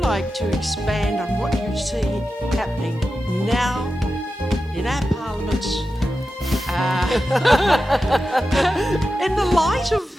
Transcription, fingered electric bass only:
\new Staff \with { instrumentName = "Fingered electric bass" } { \clef bass \time 4/4 \key f \dorian \tempo 4 = 120 f,,8 r16 f,16 ees,8 aes,,8. r16 bes,,8 r16 c,16 g,,16 aes,,16 | bes,,8 r16 bes,,16 r16 bes,,16 bes,8 r16 bes,,16 bes,8 bes,,8 f,,8~ | f,,8 r16 f,16 ees,8 c,8. r16 f,,8 r16 aes,,16 aes,,16 bes,,16 | c,8 r16 c,16 r16 c,16 c8 r16 c,16 c8 c,8 g,,8 |
f,,8 r16 f,16 ees,8 aes,,8. r16 bes,,8 r16 c,16 g,,16 aes,,16 | }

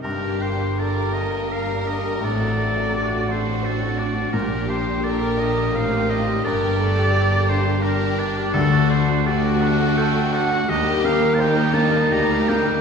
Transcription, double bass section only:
\new Staff \with { instrumentName = "Double bass section" } { \clef bass \time 3/4 \key g \minor \tempo 4 = 84 g,,2. | a,,2. | bes,,2 a,,4 | g,,2. |
d,2. | ees,2 d,4 | }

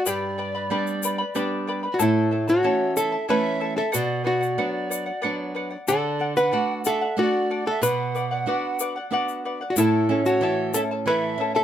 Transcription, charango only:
\new Staff \with { instrumentName = "Charango" } { \time 3/4 \key a \mixolydian \tempo 4 = 93 <g' b' d'' g'' b''>8 <b' d'' g'' b''>16 <b' d'' b''>16 <g' b' d'' g'' b''>8 <b' d'' g'' b''>16 <b' d'' b''>16 <g' b' d'' g'' b''>8 <b' d'' g'' b''>16 <b' d'' b''>16 | <e' a' cis'' e'' a''>8 <e' a' e'' a''>16 <e' a' a''>16 <e' a' cis'' e'' a''>8 <e' a' e'' a''>16 <e' a' a''>16 <e' a' cis'' e'' a''>8 <e' a' e'' a''>16 <e' a' a''>16 | <b' d'' fis''>8 <b' d'' fis''>16 <d'' fis''>16 <b' d'' fis''>8 <b' d'' fis''>16 <d'' fis''>16 <b' d'' fis''>8 <b' d'' fis''>16 <d'' fis''>16 | <a' d'' fis''>8 <a' d'' fis''>16 <d'' fis''>16 <a' d'' fis''>8 <a' d'' fis''>16 <d'' fis''>16 <a' d'' fis''>8 <a' d'' fis''>16 <d'' fis''>16 |
<b' d'' fis''>8 <b' d'' fis''>16 <d'' fis''>16 <b' d'' fis''>8 <b' d'' fis''>16 <d'' fis''>16 <b' d'' fis''>8 <b' d'' fis''>16 <d'' fis''>16 | <e' a' cis'' e'' a''>8 <e' a' e'' a''>16 <e' a' a''>16 <e' a' cis'' e'' a''>8 <e' a' e'' a''>16 <e' a' a''>16 <e' a' cis'' e'' a''>8 <e' a' e'' a''>16 <e' a' a''>16 | }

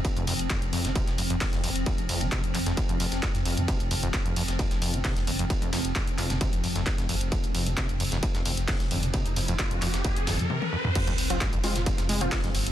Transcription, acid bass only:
\new Staff \with { instrumentName = "Acid bass" } { \clef bass \time 4/4 \key c \phrygian \tempo 4 = 132 ees,16 f,16 f,16 r16 f,16 r16 f,16 ees16 c16 r16 f,16 f,16 ees,16 f,16 f,16 r16 | f,16 r16 f,16 ees16 c16 r16 f,16 f,16 ees,16 f,16 f,16 r16 f,16 r16 f,16 ees16 | c16 r16 f,16 f,16 ees,16 f,16 f,16 r16 f,16 r16 f,16 ees16 c16 r16 f,16 f,16 | ees,16 f,16 f,16 r16 f,16 r16 f,16 ees16 c16 r16 f,16 f,16 ees,16 f,16 f,16 r16 |
f,16 r16 f,16 ees16 c16 r16 f,16 f,16 ees,16 f,16 f,16 r16 f,16 r16 f,16 ees16 | c16 r16 f,16 f,16 ees,16 f,16 f,16 r16 f,16 r16 f,16 ees16 c16 r16 f,16 f,16 | f,16 f,16 r8 aes,16 f,16 aes16 f,16 f,16 r16 aes16 f,16 f,16 f,16 r8 | }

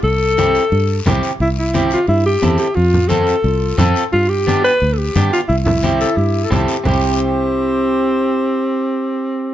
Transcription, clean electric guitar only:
\new Staff \with { instrumentName = "Clean electric guitar" } { \time 4/4 \key c \major \tempo 4 = 176 r4 <c' e' g'>8 r4. <c' e' g'>8 r8 | r4 <c' e' g'>8 r4. <c' e' a'>8 r8 | r4 <c' f' a'>8 r4. <c' f' a'>8 r8 | r4 <b d' g'>8 r4. <b d' g'>8 r8 |
r4 <c' e' g'>8 r4. <c' e' a'>8 r8 | <c' e' g'>1~ | <c' e' g'>1 | }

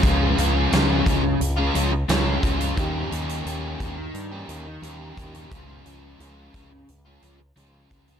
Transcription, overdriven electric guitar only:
\new Staff \with { instrumentName = "Overdriven electric guitar" } { \time 4/4 \key des \lydian \tempo 4 = 88 <des f aes des' f'>8 <f aes des' f'>8 <des f aes des' f'>8 <f aes des' f'>8. <aes des' f'>16 <f aes des' f'>8 <des f aes des' f'>8 <f aes des' f'>16 <aes des' f'>16 | <ees bes des' g'>8 <ees bes des' g'>8 <ees bes des' g'>8 <ees bes des' g'>8. <bes des' g'>16 <ees bes des' g'>8 <ees bes des' g'>8 <ees bes des' g'>16 <bes des' g'>16 | <des f aes des' f'>8 <f aes des' f'>8 <des f aes des' f'>8 <f aes des' f'>8. <aes des' f'>16 <f aes des' f'>8 <des f aes des' f'>8 <f aes des' f'>16 <aes des' f'>16 | }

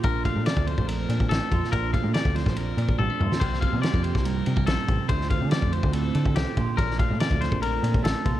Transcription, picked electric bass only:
\new Staff \with { instrumentName = "Picked electric bass" } { \clef bass \time 4/4 \key bes \lydian \tempo 4 = 142 bes,,8. bes,16 r16 d,8 bes,,8. bes,8 a,,16 r16 f,16 r16 | bes,,8. bes,16 r16 d,8 bes,,8. bes,8 a,,16 r16 g,16 r16 | c,8. c16 r16 f,8 c,8. c8 bes,,16 r16 a,,16 r16 | d,8. d16 r16 f,8 d,8. d8 c,16 r16 bes,,16 r16 |
bes,,8. bes,16 r16 d,8 bes,,8. bes,8 a,,16 r16 c,16 r16 | }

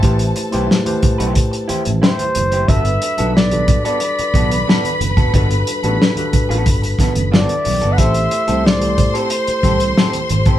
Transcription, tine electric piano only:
\new Staff \with { instrumentName = "Tine electric piano" } { \time 4/4 \key a \dorian \tempo 4 = 90 <a e' g' b' c''>8. <a e' g' b' c''>8 <a e' g' b' c''>4.~ <a e' g' b' c''>16 r4 | <g d' fis' a' b'>8. <g d' fis' a' b'>8 <g d' fis' a' b'>4.~ <g d' fis' a' b'>16 r4 | <g d' fis' a' b'>8. <g d' fis' a' b'>8 <g d' fis' a' b'>4.~ <g d' fis' a' b'>16 r4 | <a e' g' a' c''>8. <a e' g' a' c''>8 <a e' g' a' c''>4.~ <a e' g' a' c''>16 r4 | }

